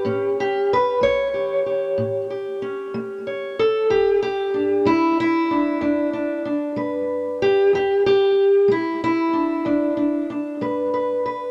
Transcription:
0.00 0.39 G4 medium
0.05 0.63 A2 medium
0.05 2.61 C#4 medium
0.40 0.71 G4 medium
0.73 1.03 B4 medium
1.01 1.59 A3 medium
1.01 2.30 C#5 medium
1.34 1.65 G4 soft
1.66 2.29 G4 soft
1.98 2.55 A2 medium
2.30 3.58 G4 soft
2.62 3.86 C#4 medium
2.94 3.51 A3 medium
3.27 3.86 C#5 medium
3.59 3.90 A4 medium
3.90 4.47 E2 medium
3.90 4.21 G4 loud
4.22 4.86 G4 loud
4.54 5.50 D4 medium
4.85 5.43 G#3 medium
4.85 5.18 E4 medium
5.20 6.46 E4 loud
5.51 5.81 D4 medium
5.81 6.38 E2 medium
5.81 6.12 D4 medium
6.13 6.44 D4 soft
6.45 7.69 D4 medium
6.76 7.34 G#3 medium
6.76 8.71 B4 soft
7.42 7.73 G4 medium
7.73 8.30 E2 medium
7.73 8.05 G4 medium
8.06 8.69 G4 medium
8.68 9.26 G#3 medium
8.68 9.02 E4 medium
9.04 10.30 E4 loud
9.33 9.65 D4 medium
9.65 10.22 E2 medium
9.65 9.96 D4 medium
9.97 10.29 D4 soft
10.30 11.50 D4 medium
10.61 11.18 G#3 medium
10.61 10.93 B4 medium
10.94 11.25 B4 soft
11.26 11.50 B4 soft

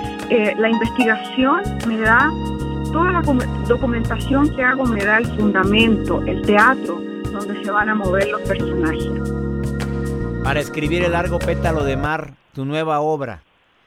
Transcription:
0.00 2.17 F#3 medium
0.00 0.68 G#3 medium
0.00 0.69 C#4 medium
0.00 0.69 D#4 medium
0.00 12.06 D#4 medium
0.00 0.70 F#4 medium
0.00 2.17 G#4 medium
0.00 0.71 A#4 medium
0.00 0.76 G#5 loud
0.00 8.55 A#5 medium
0.00 cajon bass medium
0.05 shaker soft
0.19 finger snap medium
0.19 cajon slap medium
0.19 shaker medium
0.45 shaker soft
0.59 cajon slap soft
0.73 1.00 A#5 medium
0.85 cajon bass medium
0.85 shaker soft
1.00 1.76 F#5 medium
1.00 cajon slap soft
1.00 shaker medium
1.24 shaker soft
1.40 muted fingered electric bass stroke soft
1.40 cajon slap soft
1.64 1.79 C#2 medium
1.64 cajon slap soft
1.64 shaker soft
1.80 finger snap medium
1.80 cajon slap loud
1.80 shaker medium
2.05 2.18 A#1 medium
2.05 shaker soft
2.18 2.55 C#2 medium
2.18 5.76 C#3 medium
2.18 3.49 G#3 medium
2.18 3.49 B3 medium
2.18 5.76 B3 medium
2.18 3.50 D#4 medium
2.18 5.76 F4 medium
2.18 3.50 F4 medium
2.18 3.76 A#5 loud
2.18 cajon bass loud
2.23 3.51 A#4 medium
2.45 cajon slap soft
2.45 shaker soft
2.59 3.76 C#2 loud
2.59 cajon slap soft
2.59 shaker medium
2.85 shaker soft
2.99 cajon slap soft
3.24 cajon bass medium
3.24 shaker soft
3.40 finger snap medium
3.40 cajon slap medium
3.40 shaker medium
3.65 shaker soft
3.79 4.50 A#1 medium
3.79 cajon slap soft
4.05 cajon bass medium
4.05 shaker soft
4.19 cajon slap soft
4.19 shaker medium
4.44 shaker soft
4.60 muted fingered electric bass stroke soft
4.60 cajon slap soft
4.83 4.98 C#2 medium
4.83 cajon slap soft
4.83 shaker soft
5.00 finger snap medium
5.00 muted fingered electric bass stroke soft
5.00 cajon slap loud
5.00 shaker medium
5.24 5.38 D#2 medium
5.24 cajon bass medium
5.24 shaker soft
5.39 5.73 G#3 medium
5.39 5.73 B3 medium
5.39 5.74 D#4 medium
5.39 5.74 F4 medium
5.39 cajon bass medium
5.43 5.75 B4 medium
5.63 5.81 G1 medium
5.63 cajon bass medium
5.63 shaker soft
5.79 6.37 F#1 loud
5.79 8.57 F#3 medium
5.79 7.09 G#3 medium
5.79 7.09 C#4 medium
5.79 7.10 D#4 medium
5.79 7.10 F#4 medium
5.79 8.57 G#4 medium
5.79 cajon bass loud
5.79 shaker medium
5.84 5.90 A4 medium
5.91 7.14 A#4 medium
6.05 shaker soft
6.19 cajon slap soft
6.44 cajon bass medium
6.44 shaker soft
6.60 finger snap medium
6.60 cajon slap medium
6.60 shaker medium
6.85 shaker soft
6.99 cajon slap soft
7.25 cajon bass medium
7.25 shaker soft
7.40 cajon slap soft
7.40 shaker medium
7.64 shaker soft
7.80 muted fingered electric bass stroke soft
7.80 cajon slap soft
8.03 8.18 C#2 medium
8.03 8.19 A#4 medium
8.03 cajon slap soft
8.03 shaker soft
8.21 8.43 C#5 medium
8.21 finger snap medium
8.21 cajon slap loud
8.21 shaker medium
8.45 8.58 A#1 medium
8.45 8.61 A#4 medium
8.45 shaker soft
8.58 8.95 C#2 loud
8.58 12.06 C#3 medium
8.58 9.88 G#3 medium
8.58 9.89 B3 medium
8.58 12.06 B3 medium
8.58 9.90 D#4 medium
8.58 12.06 F4 medium
8.58 9.90 F4 medium
8.58 12.06 A#4 medium
8.58 cajon bass medium
8.63 9.91 A#4 medium
8.84 cajon slap soft
8.84 shaker soft
9.00 10.16 C#2 loud
9.00 cajon slap soft
9.00 shaker medium
9.25 shaker soft
9.39 cajon slap soft
9.64 cajon bass medium
9.64 shaker soft
9.80 finger snap medium
9.80 cajon slap loud
9.80 shaker medium
10.06 shaker soft
10.19 10.55 A#1 medium
10.19 cajon slap soft
10.45 cajon bass medium
10.45 shaker soft
10.60 cajon slap soft
10.60 shaker medium
10.85 11.00 C#2 medium
10.85 shaker soft
11.00 11.21 D#2 medium
11.00 cajon slap soft
11.24 11.38 C#2 medium
11.24 cajon slap soft
11.24 shaker soft
11.40 11.76 C#2 medium
11.40 11.63 C#5 medium
11.40 finger snap medium
11.40 cajon slap loud
11.40 shaker medium
11.64 11.79 D#5 medium
11.64 cajon bass medium
11.64 shaker soft
11.80 12.02 G1 medium
11.80 12.03 F5 medium
11.80 cajon bass medium

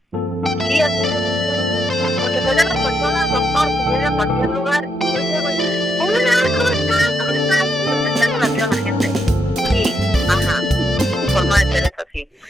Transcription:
0.12 0.38 G2 medium
0.12 0.38 F3 medium
0.12 0.39 A#3 medium
0.12 0.39 C4 medium
0.12 0.39 A4 medium
0.42 0.92 G2 medium
0.42 0.92 F3 medium
0.42 0.93 A#3 medium
0.42 0.92 C4 medium
0.42 0.93 A4 medium
0.42 0.51 G5 medium
0.61 1.03 E5 medium
0.99 1.49 G2 medium
0.99 1.49 F3 medium
0.99 1.06 A3 soft
0.99 1.49 C4 medium
0.99 1.50 A4 medium
1.04 1.53 A#3 medium
1.04 1.90 D5 loud
1.56 1.94 G2 medium
1.56 1.94 F3 medium
1.56 1.94 A#3 medium
1.56 1.94 C4 medium
1.56 1.94 A4 medium
1.90 2.03 C5 medium
1.99 2.37 G2 medium
1.99 2.37 F3 medium
1.99 2.37 A#3 medium
1.99 2.37 C4 medium
1.99 2.37 A4 medium
2.05 2.16 C5 medium
2.19 2.61 D5 medium
2.43 2.68 C2 medium
2.43 2.68 E3 medium
2.43 2.68 A#3 medium
2.43 2.68 D4 medium
2.43 2.68 A4 medium
2.62 2.73 E5 medium
2.71 3.21 C2 medium
2.71 3.21 E3 medium
2.71 3.21 A#3 medium
2.71 3.21 D4 medium
2.71 2.78 G#4 medium
2.76 3.25 A4 medium
2.76 4.41 G5 medium
3.29 3.78 C2 medium
3.29 3.79 E3 medium
3.29 3.79 A#3 medium
3.29 3.79 D4 medium
3.29 3.79 A4 medium
3.85 4.23 C2 medium
3.85 4.23 E3 medium
3.85 4.23 A#3 medium
3.85 4.23 D4 medium
3.85 4.23 A4 medium
4.28 4.43 C2 medium
4.28 4.43 E3 medium
4.28 4.43 A#3 medium
4.28 4.43 D4 medium
4.28 4.44 A4 medium
4.42 4.92 F3 medium
4.42 4.92 A3 medium
4.42 4.93 E4 medium
4.42 4.93 G4 medium
5.01 5.50 F3 medium
5.01 5.50 A3 medium
5.01 5.50 E4 medium
5.01 5.50 G4 medium
5.01 5.15 G5 medium
5.16 5.59 E5 medium
5.57 6.07 F3 medium
5.57 6.07 A3 medium
5.57 6.07 E4 medium
5.57 6.07 G4 medium
5.57 6.40 D5 medium
6.14 6.43 F3 medium
6.14 6.43 A3 medium
6.14 6.43 E4 medium
6.14 6.43 G4 medium
6.44 6.55 F2 medium
6.44 6.56 D#3 medium
6.44 6.56 A3 medium
6.44 6.56 D4 medium
6.44 6.56 G4 medium
6.44 6.73 C5 medium
6.57 6.94 F2 medium
6.57 6.94 D#3 medium
6.57 6.94 A3 medium
6.57 6.94 D4 medium
6.57 6.94 G4 medium
6.74 8.40 D5 medium
7.00 7.25 D3 medium
7.00 7.25 A#3 medium
7.00 7.25 C4 medium
7.00 7.25 A4 medium
7.28 7.78 D3 medium
7.28 7.78 A#3 medium
7.28 7.78 C4 medium
7.28 7.35 G4 medium
7.36 7.81 A4 medium
7.86 8.35 D3 medium
7.86 8.35 A#3 medium
7.86 8.35 C4 medium
7.86 8.36 A4 loud
8.15 snare medium
8.42 8.71 D3 medium
8.42 8.71 A#3 medium
8.42 8.71 C4 medium
8.42 8.71 A4 medium
8.42 snare medium
8.58 snare medium
8.71 8.83 G#2 medium
8.71 8.83 F#3 medium
8.71 8.84 B3 medium
8.71 8.84 C#4 medium
8.71 8.84 A#4 loud
8.71 snare medium
8.85 9.22 G#2 medium
8.85 9.22 F#3 medium
8.85 9.23 B3 medium
8.85 9.23 C#4 medium
8.85 9.23 A#4 medium
9.00 snare medium
9.15 snare medium
9.26 9.51 G1 medium
9.26 9.52 F3 medium
9.26 9.52 A#3 medium
9.26 9.52 C4 medium
9.26 9.53 A4 medium
9.26 kick loud
9.26 closed hi-hat medium
9.56 10.06 F3 medium
9.56 10.06 A#3 medium
9.56 10.06 C4 medium
9.56 9.64 G#4 medium
9.56 9.72 G5 medium
9.56 closed hi-hat medium
9.63 10.10 A4 medium
9.70 9.82 G2 medium
9.70 10.15 E5 medium
9.70 kick medium
9.84 muted fingered electric bass stroke soft
9.84 snare loud
9.84 closed hi-hat loud
9.98 10.10 G2 medium
9.98 snare soft
10.13 10.63 F3 medium
10.13 10.20 A3 soft
10.13 10.63 C4 medium
10.13 10.64 A4 medium
10.13 10.96 D5 medium
10.13 kick medium
10.13 open hi-hat medium
10.20 10.66 A#3 medium
10.27 10.50 G1 medium
10.42 closed hi-hat medium
10.70 10.94 C2 medium
10.70 11.07 F3 medium
10.70 11.08 A#3 medium
10.70 11.08 C4 medium
10.70 11.08 A4 medium
10.70 kick medium
10.70 closed hi-hat medium
10.98 11.10 G2 loud
10.98 11.12 C5 medium
10.98 snare loud
10.98 closed hi-hat medium
11.12 11.50 F3 medium
11.12 11.51 A#3 medium
11.12 11.51 C4 medium
11.12 11.51 A4 medium
11.12 11.27 C5 medium
11.27 11.41 C2 medium
11.27 11.73 D5 medium
11.27 closed hi-hat medium
11.41 11.53 C#2 medium
11.56 11.80 C2 medium
11.56 11.81 E3 medium
11.56 11.81 A#3 medium
11.56 11.81 D4 medium
11.56 11.81 A4 medium
11.56 kick loud
11.56 closed hi-hat medium
11.71 11.85 E5 medium
11.84 11.91 E3 medium
11.84 11.91 A#3 medium
11.84 11.91 D4 medium
11.84 11.91 A4 medium
11.84 11.91 G5 medium
11.84 kick medium
11.84 closed hi-hat medium

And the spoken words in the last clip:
Sí, así me dicen. Porque soy de las personas, doctor, que llega a cualquier lugar y yo llego y, hola, ¿cómo estás? ¿Cómo estás? Les tengo la vida a la gente. Sí, ajá. mi forma de ser es así.